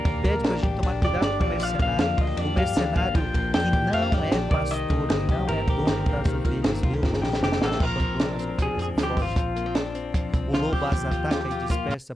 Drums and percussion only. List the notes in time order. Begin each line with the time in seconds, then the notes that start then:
0.05 kick, ride
0.25 kick, ride
0.44 snare, ride
0.63 kick, ride
0.83 kick, ride
1.02 kick, snare, ride
1.22 snare, ride
1.41 kick, crash
1.60 ride
1.80 kick, ride
1.99 snare, ride
2.18 kick, ride
2.37 ride
2.57 kick, ride
2.77 snare, ride
2.96 kick, ride
3.15 kick, ride
3.34 kick, ride
3.54 snare, ride
3.73 kick, ride
3.93 ride
4.12 kick, snare, ride
4.32 snare, ride
4.51 kick, ride
4.71 ride
4.90 kick, ride
5.10 snare, ride
5.29 kick, ride
5.48 ride
5.68 kick, ride
5.87 snare, ride
6.06 kick, ride
6.26 kick, ride
6.45 kick, ride
6.64 snare, ride
6.83 kick, ride
7.03 kick, snare
7.13 snare
7.23 snare
7.33 snare
7.43 snare
7.52 snare
7.62 snare
7.71 snare
7.80 kick, crash
8.00 kick, closed hi-hat
8.20 snare, closed hi-hat
8.39 closed hi-hat
8.59 kick, closed hi-hat
8.79 closed hi-hat
8.98 snare, closed hi-hat
9.17 kick, open hi-hat
9.36 kick, closed hi-hat
9.56 closed hi-hat
9.75 snare, closed hi-hat
9.95 closed hi-hat
10.14 kick, closed hi-hat
10.34 kick, closed hi-hat
10.54 snare, closed hi-hat
10.73 kick, open hi-hat
10.92 kick, closed hi-hat
11.12 kick, closed hi-hat
11.31 snare, closed hi-hat
11.51 closed hi-hat
11.70 kick, closed hi-hat
11.91 snare, closed hi-hat